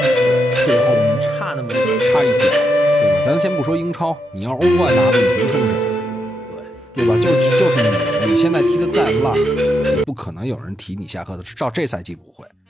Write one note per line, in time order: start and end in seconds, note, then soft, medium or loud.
0.00 0.15 C3 medium
0.00 0.17 C5 medium
0.00 0.17 E5 medium
0.14 0.51 B2 medium
0.14 0.51 B4 medium
0.14 0.67 B4 medium
0.51 0.67 C3 medium
0.51 0.56 B4 medium
0.51 0.69 C5 medium
0.67 1.27 D3 medium
0.67 1.26 D5 medium
0.67 1.23 D5 medium
1.70 1.85 C3 medium
1.70 1.75 B4 medium
1.70 1.87 C5 medium
1.70 2.01 C5 medium
1.85 1.99 A2 medium
1.85 2.00 A4 medium
1.98 2.38 B2 medium
1.98 2.38 B4 medium
1.98 2.41 B4 medium
2.38 2.51 C3 medium
2.38 2.53 C5 medium
2.38 2.54 C5 medium
2.51 3.52 D3 medium
2.51 3.56 D5 medium
2.51 3.57 D5 medium
4.61 4.86 F2 medium
4.61 4.88 F4 medium
4.61 4.90 F4 medium
4.87 5.14 C3 medium
4.87 5.14 C5 loud
4.87 5.14 C5 medium
5.12 5.39 B2 medium
5.12 5.39 B4 medium
5.12 5.42 B4 medium
5.38 5.52 A2 medium
5.38 5.48 A4 medium
5.38 5.53 A4 medium
5.47 5.53 G#4 medium
5.52 5.95 A2 medium
5.52 5.98 A4 medium
5.52 5.96 A4 medium
6.96 7.21 F2 medium
6.96 7.25 F4 medium
6.96 7.26 F4 medium
7.22 7.75 C3 medium
7.22 7.77 C5 medium
7.22 7.52 C5 medium
7.50 7.76 B4 medium
7.75 8.34 D3 medium
7.75 8.34 D5 medium
7.75 7.83 D5 medium
7.84 7.90 D5 medium
7.91 7.98 D5 medium
7.99 8.04 D5 medium
8.05 8.11 D5 medium
8.12 8.19 D5 medium
8.20 8.26 D5 medium
8.27 8.55 E4 medium
8.52 10.04 D2 medium
8.52 8.94 F4 medium
8.93 9.07 G#4 medium
9.05 9.34 A4 medium
9.33 9.46 G#4 medium
9.44 9.58 A4 medium
9.57 9.85 B4 medium
9.84 9.96 C5 medium
9.97 10.04 A4 medium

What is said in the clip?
对最后差那么一口气，差一点儿，对吧？咱先不说英超，你要是欧冠拿了，你绝封神，对对吧？就是就是你你现在踢的再烂，也不可能有人提你下课的，至少这赛季不会。